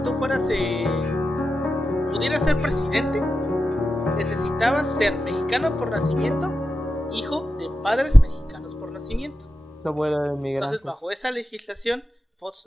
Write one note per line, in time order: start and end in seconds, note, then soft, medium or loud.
0.00 0.80 D#2 soft
0.00 0.59 A#2 soft
0.00 0.22 C#4 soft
0.06 0.48 D#4 soft
0.33 0.74 F#3 soft
0.59 1.00 A#2 soft
0.85 2.37 D#2 soft
1.11 1.52 F#3 soft
1.38 1.79 C#4 soft
1.64 2.05 D#4 soft
1.89 2.30 F#3 soft
2.15 2.57 A#2 soft
2.41 4.02 D#2 soft
2.68 3.11 F#3 soft
2.94 3.38 C#4 soft
3.22 3.66 D#4 soft
3.49 3.94 F#3 soft
3.77 4.23 A#2 soft
4.06 5.91 D#2 soft
4.35 4.84 F#3 soft
4.65 5.15 C#4 soft
4.96 5.48 D#4 soft
5.29 5.82 F#3 soft
5.61 5.95 A#2 soft
5.95 10.38 D#2 soft
6.02 10.44 D#3 soft
6.09 10.51 F#3 soft
6.16 10.58 C#4 soft
6.23 10.65 D#4 soft
6.30 10.72 C#5 soft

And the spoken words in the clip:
tú fueras, eh, pudieras ser presidente, necesitabas ser mexicano por nacimiento, hijo de padres mexicanos por nacimiento. Su abuela inmigrante. Entonces, bajo esa legislación, Fox